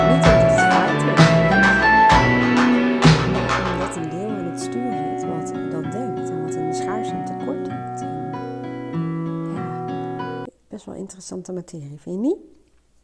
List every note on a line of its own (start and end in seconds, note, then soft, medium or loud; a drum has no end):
0.00 0.22 B1 medium
0.00 0.22 B2 medium
0.00 0.22 D3 medium
0.00 0.23 D3 medium
0.00 0.53 E3 medium
0.00 0.21 B3 medium
0.00 0.23 B3 medium
0.00 0.26 C#4 soft
0.00 0.26 D4 soft
0.00 0.22 F#4 medium
0.00 0.23 F#4 medium
0.00 0.25 F#4 medium
0.00 0.23 C#5 medium
0.00 0.53 E5 medium
0.10 tambourine soft
0.24 2.07 B1 medium
0.24 0.51 B1 loud
0.24 0.56 B2 medium
0.24 2.07 B2 medium
0.24 3.93 E3 medium
0.24 0.57 E3 medium
0.24 2.07 A3 medium
0.24 2.09 A3 medium
0.24 0.57 A3 medium
0.24 0.56 C#4 medium
0.24 3.93 E4 medium
0.24 2.07 E4 medium
0.24 2.08 A4 medium
0.24 0.55 A4 medium
0.24 2.09 E5 medium
0.24 kick loud
0.24 clap loud
0.24 ride medium
0.24 tambourine medium
0.56 0.85 F#3 medium
0.56 0.86 A3 soft
0.56 0.88 C#4 soft
0.56 0.87 A4 medium
0.56 0.86 F#5 loud
0.56 ride medium
0.71 clap medium
0.71 tambourine medium
0.86 1.16 D3 medium
0.86 1.18 E3 medium
0.86 1.18 A3 medium
0.86 1.18 A4 medium
0.86 1.20 D5 medium
0.86 ride medium
1.17 1.94 B1 medium
1.17 1.51 B2 medium
1.17 1.47 E3 medium
1.17 1.48 E3 medium
1.17 1.49 A3 medium
1.17 1.50 C#4 medium
1.17 1.50 A4 medium
1.17 1.50 E5 medium
1.17 snare loud
1.17 clap medium
1.17 ride medium
1.17 tambourine loud
1.48 1.80 E3 medium
1.48 1.79 G3 medium
1.48 1.81 A3 medium
1.48 1.81 C#4 medium
1.48 1.79 A4 medium
1.48 1.82 G5 medium
1.48 ride medium
1.48 tambourine soft
1.63 clap medium
1.63 tambourine medium
1.80 2.11 A3 soft
1.80 2.11 A3 medium
1.80 2.11 C#4 medium
1.80 2.11 A4 medium
1.80 2.13 A5 medium
1.80 clap soft
1.80 ride medium
1.95 tambourine soft
2.10 2.36 B1 loud
2.10 3.93 B1 medium
2.10 2.42 B2 medium
2.10 3.93 B2 medium
2.10 2.42 E3 medium
2.10 3.96 G3 medium
2.10 2.42 A3 medium
2.10 3.93 C#4 medium
2.10 2.42 C#4 medium
2.10 3.93 E4 medium
2.10 3.94 A4 medium
2.10 2.41 A4 medium
2.10 3.95 E5 medium
2.10 kick loud
2.10 clap loud
2.10 ride medium
2.10 tambourine loud
2.14 3.33 B3 medium
2.14 3.33 B5 medium
2.27 tambourine soft
2.42 2.72 A3 soft
2.42 2.73 C#4 soft
2.42 2.73 A4 medium
2.42 clap soft
2.42 ride medium
2.42 tambourine soft
2.58 clap medium
2.58 tambourine medium
2.72 3.03 E3 medium
2.72 3.02 A3 medium
2.72 3.02 C#4 medium
2.72 3.02 A4 medium
2.72 ride medium
3.03 3.80 B1 loud
3.03 3.35 B2 medium
3.03 3.33 E3 medium
3.03 3.35 A3 medium
3.03 3.35 C#4 medium
3.03 3.35 A4 medium
3.03 kick medium
3.03 snare loud
3.03 clap medium
3.03 ride medium
3.03 tambourine loud
3.19 clap soft
3.34 3.66 E3 medium
3.34 3.66 A3 medium
3.34 3.66 C#4 medium
3.34 3.64 A4 medium
3.34 clap soft
3.34 ride medium
3.50 clap medium
3.50 tambourine medium
3.65 3.98 A3 medium
3.65 3.98 C#4 medium
3.65 3.97 A4 medium
3.65 clap soft
3.65 ride medium
3.82 clap soft
3.97 5.82 B2 medium
4.29 5.54 C#4 soft
4.61 6.46 F#4 soft
4.92 5.80 D4 soft
5.23 5.80 F#3 soft
5.54 5.87 C#4 soft
5.84 7.69 B2 medium
6.17 7.39 C#4 soft
6.48 7.71 F#4 soft
6.79 7.67 D4 soft
7.08 7.66 F#3 soft
7.40 7.73 C#4 soft
7.70 8.94 B2 medium
8.01 9.25 C#4 soft
8.33 9.53 B4 soft
8.63 9.52 E4 soft
8.93 10.46 E3 soft
9.26 9.59 C#4 soft
9.56 10.46 B2 medium
9.88 10.46 C#4 soft
10.19 10.46 B4 soft